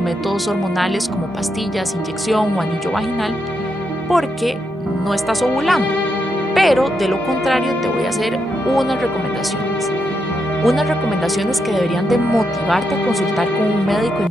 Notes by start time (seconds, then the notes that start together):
Already playing: A#1 F2 D#3 A#3 F4
0.20 D#4
0.50 D#5
0.81 A#3
1.09 C2 D#3 G4
1.39 G2
1.70 G3
1.99 D#4
2.31 D#5
2.62 G3
2.94 D#2
3.26 A#2
3.58 G3
3.89 D#4
4.21 D#5
4.55 G3
4.85 C2 D#3 G4
5.05 D#5
5.26 D5
5.48 D#5
5.67 G3
5.88 G#3
6.08 G3
6.29 F3
6.49 G3
6.68 A#1 F4
6.90 D#5
7.11 D5
7.31 D#5
7.51 A#3
7.72 C4
7.91 A#3
8.12 G#3
8.31 A#3
8.50 C2 D#3 G4
8.70 D#5
8.91 D5
9.10 D#5
9.30 G3
9.50 G#3
9.70 G3
9.90 F3
10.09 G3
10.30 D#2
10.49 D#5
10.69 D5
10.89 D#5
11.09 G3
11.29 G#3
11.49 G3
11.69 F3
11.89 G3
12.09 C2 D#3 G4
12.29 D#5
12.49 D5
12.69 D#5
12.90 G3
13.10 G#3
13.31 G3
13.50 F3
13.71 G3
13.90 A#1 F4
14.11 D#5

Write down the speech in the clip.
métodos hormonales como pastillas, inyección o anillo vaginal, porque no estás ovulando. Pero de lo contrario, te voy a hacer unas recomendaciones. Unas recomendaciones que deberían de motivarte a consultar con un médico en